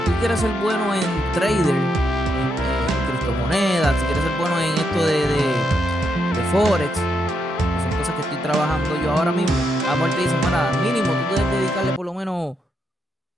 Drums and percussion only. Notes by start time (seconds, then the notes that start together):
0.06 kick, closed hi-hat
0.38 kick, closed hi-hat
0.70 closed hi-hat
1.02 snare, closed hi-hat
1.34 closed hi-hat
1.64 closed hi-hat
1.95 kick, closed hi-hat
2.26 kick, closed hi-hat
2.57 closed hi-hat
2.88 snare, closed hi-hat
3.21 closed hi-hat
3.52 closed hi-hat
3.83 kick, closed hi-hat
4.15 kick, closed hi-hat
4.46 closed hi-hat
4.77 snare, closed hi-hat
5.08 closed hi-hat
5.39 closed hi-hat
5.71 kick, closed hi-hat
6.02 kick, closed hi-hat
6.35 closed hi-hat
6.65 snare, closed hi-hat
6.97 closed hi-hat
7.29 closed hi-hat
7.60 kick, closed hi-hat
7.91 kick, closed hi-hat
8.23 closed hi-hat
8.54 snare, closed hi-hat
8.85 closed hi-hat
9.17 closed hi-hat
9.48 kick, crash, ride
9.80 ride
10.12 ride
10.43 kick, snare, ride
10.73 ride
11.05 ride
11.37 kick, ride
11.68 ride